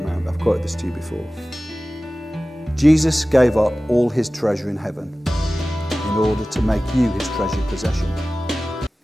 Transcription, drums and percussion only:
5.27 kick loud
5.27 snare soft
5.27 crash loud
5.59 snare soft
5.91 snare loud
6.24 snare soft
6.56 kick loud
6.56 snare soft
6.88 snare soft
7.20 snare loud
7.53 kick medium
7.53 snare soft
7.69 snare soft
7.84 kick loud
7.84 snare soft
8.17 snare soft
8.49 snare loud
8.82 snare soft

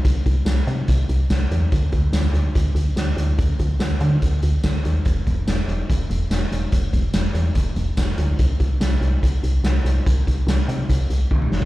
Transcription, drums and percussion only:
0.05 kick medium
0.05 closed hi-hat medium
0.26 kick medium
0.26 closed hi-hat soft
0.46 snare loud
0.46 closed hi-hat medium
0.46 tambourine loud
0.68 closed hi-hat soft
0.88 kick medium
0.88 closed hi-hat medium
1.09 closed hi-hat medium
1.30 kick medium
1.30 snare medium
1.30 closed hi-hat medium
1.30 tambourine medium
1.51 closed hi-hat medium
1.72 kick medium
1.72 closed hi-hat medium
1.92 kick medium
1.92 closed hi-hat soft
2.13 snare medium
2.13 closed hi-hat medium
2.13 tambourine loud
2.34 closed hi-hat soft
2.55 kick medium
2.55 closed hi-hat medium
2.76 closed hi-hat medium
2.97 snare medium
2.97 closed hi-hat medium
2.97 tambourine medium
3.18 closed hi-hat medium
3.39 kick loud
3.39 closed hi-hat medium
3.59 kick medium
3.59 closed hi-hat medium
3.80 snare loud
3.80 closed hi-hat medium
3.80 tambourine medium
4.00 closed hi-hat medium
4.22 kick medium
4.22 closed hi-hat medium
4.43 closed hi-hat medium
4.64 kick medium
4.64 snare medium
4.64 closed hi-hat medium
4.64 tambourine medium
4.85 closed hi-hat medium
5.05 kick medium
5.05 closed hi-hat medium
5.27 kick medium
5.27 closed hi-hat soft
5.48 snare loud
5.48 closed hi-hat medium
5.48 tambourine loud
5.69 closed hi-hat soft
5.90 kick medium
5.90 closed hi-hat medium
6.11 closed hi-hat medium
6.31 snare medium
6.31 closed hi-hat medium
6.31 tambourine medium
6.52 closed hi-hat medium
6.72 kick medium
6.72 closed hi-hat medium
6.93 kick medium
6.93 closed hi-hat soft
7.14 snare medium
7.14 closed hi-hat medium
7.14 tambourine loud
7.35 closed hi-hat medium
7.55 kick medium
7.55 closed hi-hat medium
7.76 closed hi-hat medium
7.97 kick medium
7.97 snare medium
7.97 closed hi-hat medium
7.97 tambourine loud
8.18 closed hi-hat medium
8.39 kick medium
8.39 closed hi-hat medium
8.60 kick medium
8.60 closed hi-hat soft
8.81 snare loud
8.81 closed hi-hat medium
8.81 tambourine loud
9.02 closed hi-hat soft
9.23 kick medium
9.23 closed hi-hat medium
9.44 closed hi-hat medium
9.65 snare loud
9.65 closed hi-hat medium
9.65 tambourine medium
9.86 closed hi-hat medium
10.06 kick medium
10.06 closed hi-hat medium
10.27 kick medium
10.27 closed hi-hat medium
10.48 snare loud
10.48 closed hi-hat medium
10.48 tambourine loud
10.69 closed hi-hat medium
10.89 kick medium
10.89 closed hi-hat medium
11.10 closed hi-hat medium
11.31 kick medium
11.31 high tom medium
11.42 mid tom medium
11.52 snare medium
11.62 kick medium

